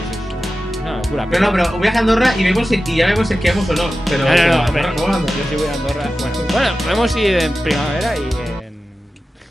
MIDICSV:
0, 0, Header, 1, 9, 480
1, 0, Start_track
1, 0, Key_signature, 4, "major"
1, 0, Tempo, 606061
1, 823, Time_signature, 4, 2, 24, 8
1, 6820, End_track
2, 0, Start_track
2, 0, Title_t, "Analog synth lead"
2, 0, Program_c, 0, 81
2, 0, Note_on_c, 0, 66, 97
2, 338, Note_off_c, 0, 66, 0
2, 343, Note_on_c, 0, 66, 95
2, 791, Note_off_c, 0, 66, 0
2, 824, Note_on_c, 0, 64, 99
2, 1726, Note_off_c, 0, 64, 0
2, 1726, Note_on_c, 0, 63, 99
2, 2232, Note_off_c, 0, 63, 0
2, 3231, Note_on_c, 0, 68, 87
2, 3676, Note_off_c, 0, 68, 0
2, 3708, Note_on_c, 0, 71, 100
2, 4154, Note_off_c, 0, 71, 0
2, 4188, Note_on_c, 0, 73, 108
2, 4529, Note_off_c, 0, 73, 0
2, 4529, Note_on_c, 0, 71, 108
2, 4667, Note_off_c, 0, 71, 0
2, 4667, Note_on_c, 0, 71, 104
2, 4899, Note_off_c, 0, 71, 0
2, 4904, Note_on_c, 0, 71, 109
2, 5386, Note_on_c, 0, 75, 116
2, 5398, Note_off_c, 0, 71, 0
2, 6105, Note_off_c, 0, 75, 0
2, 6820, End_track
3, 0, Start_track
3, 0, Title_t, "String machine"
3, 0, Program_c, 1, 50
3, 3226, Note_on_c, 1, 68, 88
3, 3673, Note_off_c, 1, 68, 0
3, 3707, Note_on_c, 1, 71, 101
3, 4154, Note_off_c, 1, 71, 0
3, 4185, Note_on_c, 1, 73, 106
3, 4526, Note_off_c, 1, 73, 0
3, 4526, Note_on_c, 1, 71, 106
3, 4632, Note_off_c, 1, 71, 0
3, 4665, Note_on_c, 1, 71, 107
3, 4887, Note_off_c, 1, 71, 0
3, 4905, Note_on_c, 1, 71, 115
3, 5352, Note_off_c, 1, 71, 0
3, 5385, Note_on_c, 1, 75, 118
3, 6072, Note_off_c, 1, 75, 0
3, 6820, End_track
4, 0, Start_track
4, 0, Title_t, "Analog synth pad"
4, 0, Program_c, 2, 89
4, 0, Note_on_c, 2, 57, 74
4, 0, Note_on_c, 2, 64, 71
4, 0, Note_on_c, 2, 66, 86
4, 2712, Note_off_c, 2, 57, 0
4, 2712, Note_off_c, 2, 64, 0
4, 2712, Note_off_c, 2, 66, 0
4, 2745, Note_on_c, 2, 68, 83
4, 2746, Note_on_c, 2, 52, 72
4, 2746, Note_on_c, 2, 75, 80
4, 4645, Note_off_c, 2, 68, 0
4, 4645, Note_off_c, 2, 75, 0
4, 4646, Note_off_c, 2, 52, 0
4, 4665, Note_on_c, 2, 59, 78
4, 4665, Note_on_c, 2, 71, 73
4, 4665, Note_on_c, 2, 75, 69
4, 4666, Note_on_c, 2, 78, 88
4, 6565, Note_off_c, 2, 59, 0
4, 6565, Note_off_c, 2, 75, 0
4, 6565, Note_off_c, 2, 78, 0
4, 6584, Note_on_c, 2, 57, 77
4, 6585, Note_on_c, 2, 69, 72
4, 6585, Note_on_c, 2, 73, 85
4, 6820, Note_off_c, 2, 57, 0
4, 6820, Note_off_c, 2, 69, 0
4, 6820, Note_off_c, 2, 71, 0
4, 6820, Note_off_c, 2, 73, 0
4, 6820, End_track
5, 0, Start_track
5, 0, Title_t, "Analog polysynth"
5, 0, Program_c, 3, 90
5, 0, Note_on_c, 3, 57, 80
5, 0, Note_on_c, 3, 64, 73
5, 0, Note_on_c, 3, 66, 92
5, 555, Note_off_c, 3, 57, 0
5, 555, Note_off_c, 3, 64, 0
5, 555, Note_off_c, 3, 66, 0
5, 584, Note_on_c, 3, 57, 80
5, 584, Note_on_c, 3, 64, 74
5, 584, Note_on_c, 3, 69, 85
5, 795, Note_off_c, 3, 57, 0
5, 795, Note_off_c, 3, 64, 0
5, 795, Note_off_c, 3, 69, 0
5, 824, Note_on_c, 3, 57, 81
5, 825, Note_on_c, 3, 64, 73
5, 825, Note_on_c, 3, 66, 91
5, 2120, Note_off_c, 3, 57, 0
5, 2120, Note_off_c, 3, 64, 0
5, 2120, Note_off_c, 3, 66, 0
5, 2142, Note_on_c, 3, 57, 97
5, 2143, Note_on_c, 3, 64, 91
5, 2143, Note_on_c, 3, 66, 105
5, 2714, Note_off_c, 3, 57, 0
5, 2714, Note_off_c, 3, 64, 0
5, 2714, Note_off_c, 3, 66, 0
5, 2743, Note_on_c, 3, 68, 89
5, 2744, Note_on_c, 3, 63, 81
5, 2744, Note_on_c, 3, 64, 75
5, 4394, Note_off_c, 3, 68, 0
5, 4395, Note_off_c, 3, 63, 0
5, 4395, Note_off_c, 3, 64, 0
5, 4423, Note_on_c, 3, 64, 74
5, 4424, Note_on_c, 3, 63, 80
5, 4424, Note_on_c, 3, 73, 90
5, 4634, Note_off_c, 3, 64, 0
5, 4635, Note_off_c, 3, 63, 0
5, 4635, Note_off_c, 3, 73, 0
5, 4664, Note_on_c, 3, 63, 82
5, 4664, Note_on_c, 3, 66, 73
5, 4664, Note_on_c, 3, 71, 90
5, 6315, Note_off_c, 3, 63, 0
5, 6315, Note_off_c, 3, 66, 0
5, 6315, Note_off_c, 3, 71, 0
5, 6343, Note_on_c, 3, 63, 81
5, 6343, Note_on_c, 3, 66, 77
5, 6343, Note_on_c, 3, 75, 91
5, 6554, Note_off_c, 3, 63, 0
5, 6554, Note_off_c, 3, 66, 0
5, 6554, Note_off_c, 3, 75, 0
5, 6583, Note_on_c, 3, 61, 83
5, 6583, Note_on_c, 3, 69, 77
5, 6584, Note_on_c, 3, 71, 89
5, 6820, Note_off_c, 3, 61, 0
5, 6820, Note_off_c, 3, 69, 0
5, 6820, Note_off_c, 3, 71, 0
5, 6820, End_track
6, 0, Start_track
6, 0, Title_t, "Synth arpeggio sound"
6, 0, Program_c, 4, 84
6, 2743, Note_on_c, 4, 51, 84
6, 2824, Note_off_c, 4, 51, 0
6, 2862, Note_on_c, 4, 52, 78
6, 2911, Note_off_c, 4, 52, 0
6, 2981, Note_on_c, 4, 56, 103
6, 3031, Note_off_c, 4, 56, 0
6, 3100, Note_on_c, 4, 59, 103
6, 3150, Note_off_c, 4, 59, 0
6, 3221, Note_on_c, 4, 51, 88
6, 3303, Note_off_c, 4, 51, 0
6, 3342, Note_on_c, 4, 52, 79
6, 3391, Note_off_c, 4, 52, 0
6, 3462, Note_on_c, 4, 56, 105
6, 3511, Note_off_c, 4, 56, 0
6, 3582, Note_on_c, 4, 59, 103
6, 3631, Note_off_c, 4, 59, 0
6, 3703, Note_on_c, 4, 51, 83
6, 3784, Note_off_c, 4, 51, 0
6, 3823, Note_on_c, 4, 52, 74
6, 3872, Note_off_c, 4, 52, 0
6, 3941, Note_on_c, 4, 56, 103
6, 3991, Note_off_c, 4, 56, 0
6, 4061, Note_on_c, 4, 59, 101
6, 4111, Note_off_c, 4, 59, 0
6, 4180, Note_on_c, 4, 51, 80
6, 4263, Note_off_c, 4, 51, 0
6, 4302, Note_on_c, 4, 52, 77
6, 4351, Note_off_c, 4, 52, 0
6, 4423, Note_on_c, 4, 56, 97
6, 4472, Note_off_c, 4, 56, 0
6, 4542, Note_on_c, 4, 59, 102
6, 4592, Note_off_c, 4, 59, 0
6, 4663, Note_on_c, 4, 51, 85
6, 4744, Note_off_c, 4, 51, 0
6, 4783, Note_on_c, 4, 54, 77
6, 4832, Note_off_c, 4, 54, 0
6, 4903, Note_on_c, 4, 59, 102
6, 4952, Note_off_c, 4, 59, 0
6, 5024, Note_on_c, 4, 63, 104
6, 5073, Note_off_c, 4, 63, 0
6, 5144, Note_on_c, 4, 51, 85
6, 5225, Note_off_c, 4, 51, 0
6, 5263, Note_on_c, 4, 54, 78
6, 5312, Note_off_c, 4, 54, 0
6, 5384, Note_on_c, 4, 59, 105
6, 5432, Note_off_c, 4, 59, 0
6, 5503, Note_on_c, 4, 63, 103
6, 5552, Note_off_c, 4, 63, 0
6, 5625, Note_on_c, 4, 51, 87
6, 5705, Note_off_c, 4, 51, 0
6, 5745, Note_on_c, 4, 54, 73
6, 5793, Note_off_c, 4, 54, 0
6, 5864, Note_on_c, 4, 59, 102
6, 5912, Note_off_c, 4, 59, 0
6, 5984, Note_on_c, 4, 63, 102
6, 6033, Note_off_c, 4, 63, 0
6, 6106, Note_on_c, 4, 51, 80
6, 6186, Note_off_c, 4, 51, 0
6, 6225, Note_on_c, 4, 54, 76
6, 6273, Note_off_c, 4, 54, 0
6, 6344, Note_on_c, 4, 59, 100
6, 6392, Note_off_c, 4, 59, 0
6, 6463, Note_on_c, 4, 63, 104
6, 6512, Note_off_c, 4, 63, 0
6, 6584, Note_on_c, 4, 49, 86
6, 6665, Note_off_c, 4, 49, 0
6, 6706, Note_on_c, 4, 52, 79
6, 6753, Note_off_c, 4, 52, 0
6, 6820, End_track
7, 0, Start_track
7, 0, Title_t, "Detuned saw bass"
7, 0, Program_c, 5, 39
7, 0, Note_on_c, 5, 30, 91
7, 2719, Note_off_c, 5, 30, 0
7, 2747, Note_on_c, 5, 28, 87
7, 4641, Note_off_c, 5, 28, 0
7, 4662, Note_on_c, 5, 35, 90
7, 6559, Note_off_c, 5, 35, 0
7, 6585, Note_on_c, 5, 33, 92
7, 6820, Note_off_c, 5, 33, 0
7, 6820, End_track
8, 0, Start_track
8, 0, Title_t, "Impact"
8, 0, Program_c, 6, 103
8, 2742, Note_on_c, 6, 60, 77
8, 4663, Note_off_c, 6, 60, 0
8, 6820, End_track
9, 0, Start_track
9, 0, Title_t, "Drums"
9, 104, Note_on_c, 9, 42, 64
9, 183, Note_off_c, 9, 42, 0
9, 344, Note_on_c, 9, 38, 57
9, 344, Note_on_c, 9, 42, 90
9, 423, Note_off_c, 9, 38, 0
9, 423, Note_off_c, 9, 42, 0
9, 583, Note_on_c, 9, 42, 66
9, 663, Note_off_c, 9, 42, 0
9, 824, Note_on_c, 9, 36, 105
9, 824, Note_on_c, 9, 42, 92
9, 903, Note_off_c, 9, 36, 0
9, 903, Note_off_c, 9, 42, 0
9, 1063, Note_on_c, 9, 42, 69
9, 1143, Note_off_c, 9, 42, 0
9, 1303, Note_on_c, 9, 42, 93
9, 1304, Note_on_c, 9, 36, 57
9, 1382, Note_off_c, 9, 42, 0
9, 1383, Note_off_c, 9, 36, 0
9, 1541, Note_on_c, 9, 42, 66
9, 1620, Note_off_c, 9, 42, 0
9, 1782, Note_on_c, 9, 38, 113
9, 1782, Note_on_c, 9, 42, 92
9, 1861, Note_off_c, 9, 38, 0
9, 1861, Note_off_c, 9, 42, 0
9, 2022, Note_on_c, 9, 42, 66
9, 2022, Note_on_c, 9, 48, 60
9, 2101, Note_off_c, 9, 42, 0
9, 2101, Note_off_c, 9, 48, 0
9, 2143, Note_on_c, 9, 48, 60
9, 2222, Note_off_c, 9, 48, 0
9, 2263, Note_on_c, 9, 42, 92
9, 2263, Note_on_c, 9, 47, 76
9, 2342, Note_off_c, 9, 42, 0
9, 2342, Note_off_c, 9, 47, 0
9, 2383, Note_on_c, 9, 47, 73
9, 2462, Note_off_c, 9, 47, 0
9, 2503, Note_on_c, 9, 42, 68
9, 2503, Note_on_c, 9, 45, 96
9, 2582, Note_off_c, 9, 42, 0
9, 2582, Note_off_c, 9, 45, 0
9, 2621, Note_on_c, 9, 45, 88
9, 2700, Note_off_c, 9, 45, 0
9, 2743, Note_on_c, 9, 42, 55
9, 2743, Note_on_c, 9, 49, 105
9, 2743, Note_on_c, 9, 54, 29
9, 2747, Note_on_c, 9, 36, 121
9, 2822, Note_off_c, 9, 42, 0
9, 2822, Note_off_c, 9, 49, 0
9, 2822, Note_off_c, 9, 54, 0
9, 2827, Note_off_c, 9, 36, 0
9, 2862, Note_on_c, 9, 42, 28
9, 2941, Note_off_c, 9, 42, 0
9, 2980, Note_on_c, 9, 38, 62
9, 2980, Note_on_c, 9, 42, 96
9, 2980, Note_on_c, 9, 54, 65
9, 3060, Note_off_c, 9, 38, 0
9, 3060, Note_off_c, 9, 42, 0
9, 3060, Note_off_c, 9, 54, 0
9, 3101, Note_on_c, 9, 42, 54
9, 3101, Note_on_c, 9, 54, 37
9, 3180, Note_off_c, 9, 42, 0
9, 3180, Note_off_c, 9, 54, 0
9, 3222, Note_on_c, 9, 38, 118
9, 3222, Note_on_c, 9, 42, 55
9, 3222, Note_on_c, 9, 54, 28
9, 3301, Note_off_c, 9, 38, 0
9, 3301, Note_off_c, 9, 42, 0
9, 3301, Note_off_c, 9, 54, 0
9, 3342, Note_on_c, 9, 42, 27
9, 3422, Note_off_c, 9, 42, 0
9, 3462, Note_on_c, 9, 42, 101
9, 3462, Note_on_c, 9, 54, 69
9, 3541, Note_off_c, 9, 42, 0
9, 3541, Note_off_c, 9, 54, 0
9, 3582, Note_on_c, 9, 42, 54
9, 3582, Note_on_c, 9, 54, 39
9, 3661, Note_off_c, 9, 42, 0
9, 3661, Note_off_c, 9, 54, 0
9, 3701, Note_on_c, 9, 36, 121
9, 3702, Note_on_c, 9, 42, 54
9, 3702, Note_on_c, 9, 54, 29
9, 3780, Note_off_c, 9, 36, 0
9, 3781, Note_off_c, 9, 42, 0
9, 3781, Note_off_c, 9, 54, 0
9, 3823, Note_on_c, 9, 42, 27
9, 3903, Note_off_c, 9, 42, 0
9, 3942, Note_on_c, 9, 42, 97
9, 3942, Note_on_c, 9, 54, 66
9, 4021, Note_off_c, 9, 42, 0
9, 4021, Note_off_c, 9, 54, 0
9, 4063, Note_on_c, 9, 42, 57
9, 4063, Note_on_c, 9, 54, 39
9, 4142, Note_off_c, 9, 42, 0
9, 4142, Note_off_c, 9, 54, 0
9, 4183, Note_on_c, 9, 38, 123
9, 4183, Note_on_c, 9, 42, 58
9, 4183, Note_on_c, 9, 54, 29
9, 4262, Note_off_c, 9, 38, 0
9, 4262, Note_off_c, 9, 42, 0
9, 4262, Note_off_c, 9, 54, 0
9, 4302, Note_on_c, 9, 42, 28
9, 4382, Note_off_c, 9, 42, 0
9, 4422, Note_on_c, 9, 46, 80
9, 4422, Note_on_c, 9, 54, 69
9, 4501, Note_off_c, 9, 46, 0
9, 4501, Note_off_c, 9, 54, 0
9, 4542, Note_on_c, 9, 42, 56
9, 4542, Note_on_c, 9, 54, 38
9, 4622, Note_off_c, 9, 42, 0
9, 4622, Note_off_c, 9, 54, 0
9, 4663, Note_on_c, 9, 36, 116
9, 4663, Note_on_c, 9, 42, 56
9, 4663, Note_on_c, 9, 54, 28
9, 4742, Note_off_c, 9, 36, 0
9, 4742, Note_off_c, 9, 42, 0
9, 4742, Note_off_c, 9, 54, 0
9, 4783, Note_on_c, 9, 42, 28
9, 4862, Note_off_c, 9, 42, 0
9, 4903, Note_on_c, 9, 42, 101
9, 4903, Note_on_c, 9, 54, 70
9, 4982, Note_off_c, 9, 42, 0
9, 4982, Note_off_c, 9, 54, 0
9, 5023, Note_on_c, 9, 42, 57
9, 5023, Note_on_c, 9, 54, 39
9, 5102, Note_off_c, 9, 42, 0
9, 5102, Note_off_c, 9, 54, 0
9, 5143, Note_on_c, 9, 38, 126
9, 5143, Note_on_c, 9, 42, 55
9, 5143, Note_on_c, 9, 54, 28
9, 5223, Note_off_c, 9, 38, 0
9, 5223, Note_off_c, 9, 42, 0
9, 5223, Note_off_c, 9, 54, 0
9, 5263, Note_on_c, 9, 42, 27
9, 5343, Note_off_c, 9, 42, 0
9, 5383, Note_on_c, 9, 38, 63
9, 5383, Note_on_c, 9, 42, 99
9, 5383, Note_on_c, 9, 54, 67
9, 5462, Note_off_c, 9, 38, 0
9, 5462, Note_off_c, 9, 42, 0
9, 5462, Note_off_c, 9, 54, 0
9, 5504, Note_on_c, 9, 42, 54
9, 5504, Note_on_c, 9, 54, 38
9, 5583, Note_off_c, 9, 42, 0
9, 5583, Note_off_c, 9, 54, 0
9, 5624, Note_on_c, 9, 42, 57
9, 5624, Note_on_c, 9, 54, 29
9, 5625, Note_on_c, 9, 36, 110
9, 5703, Note_off_c, 9, 42, 0
9, 5703, Note_off_c, 9, 54, 0
9, 5704, Note_off_c, 9, 36, 0
9, 5743, Note_on_c, 9, 42, 28
9, 5822, Note_off_c, 9, 42, 0
9, 5863, Note_on_c, 9, 42, 98
9, 5863, Note_on_c, 9, 54, 67
9, 5942, Note_off_c, 9, 42, 0
9, 5942, Note_off_c, 9, 54, 0
9, 5983, Note_on_c, 9, 42, 55
9, 5983, Note_on_c, 9, 54, 39
9, 6062, Note_off_c, 9, 42, 0
9, 6062, Note_off_c, 9, 54, 0
9, 6104, Note_on_c, 9, 38, 122
9, 6104, Note_on_c, 9, 42, 56
9, 6104, Note_on_c, 9, 54, 29
9, 6183, Note_off_c, 9, 38, 0
9, 6183, Note_off_c, 9, 42, 0
9, 6183, Note_off_c, 9, 54, 0
9, 6223, Note_on_c, 9, 42, 27
9, 6302, Note_off_c, 9, 42, 0
9, 6343, Note_on_c, 9, 46, 79
9, 6343, Note_on_c, 9, 54, 70
9, 6423, Note_off_c, 9, 46, 0
9, 6423, Note_off_c, 9, 54, 0
9, 6463, Note_on_c, 9, 42, 59
9, 6463, Note_on_c, 9, 54, 39
9, 6542, Note_off_c, 9, 42, 0
9, 6542, Note_off_c, 9, 54, 0
9, 6584, Note_on_c, 9, 42, 53
9, 6584, Note_on_c, 9, 54, 29
9, 6585, Note_on_c, 9, 36, 112
9, 6663, Note_off_c, 9, 42, 0
9, 6663, Note_off_c, 9, 54, 0
9, 6664, Note_off_c, 9, 36, 0
9, 6703, Note_on_c, 9, 42, 27
9, 6782, Note_off_c, 9, 42, 0
9, 6820, End_track
0, 0, End_of_file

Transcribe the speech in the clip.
Es, es un- es una locura. No, no, pero viaje a Andorra y, vemos si- y ya vemos si esquiamos o no. Pero, No, no, pero hombre, Andorra, vamos a Andorra. yo sí voy a Andorra. Bueno, bueno, podemos ir en primavera y en